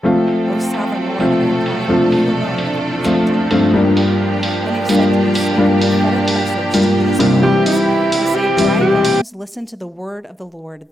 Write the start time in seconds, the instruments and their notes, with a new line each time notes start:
0.03 grand piano F3 A3 C4 F4, string section F3 A3 C4 A4
0.28 open hi-hat
0.74 open hi-hat
1.19 grand piano F3 A3 C4 F4, open hi-hat
1.66 open hi-hat
1.88 grand piano F3 A3 C4 F4, string section D4
2.12 open hi-hat
2.58 open hi-hat
3.04 grand piano F3 A3 C4 F4, open hi-hat
3.50 grand piano G2 F3 A3 C4 F4, open hi-hat
3.73 grand piano G2 G3 A#3 D4 F4, string section A#3 D4 G4
3.97 open hi-hat
4.43 open hi-hat
4.88 grand piano G2 G3 A#3 D4 F4, open hi-hat
5.35 open hi-hat
5.57 grand piano G2 G3 A#3 D4 F4
5.82 open hi-hat
6.28 open hi-hat
6.73 grand piano G2 G3 A#3 D4 F4, open hi-hat
7.19 grand piano C3 G3 A#3 D4 F4, open hi-hat
7.42 grand piano E3 G3 C4 E4, string section E3 G3 C4, alto saxophone G4
7.66 alto saxophone E4, open hi-hat
8.12 open hi-hat
8.35 alto saxophone G4
8.57 grand piano E3 G3 C4 E4, open hi-hat
8.81 alto saxophone G4
9.05 open hi-hat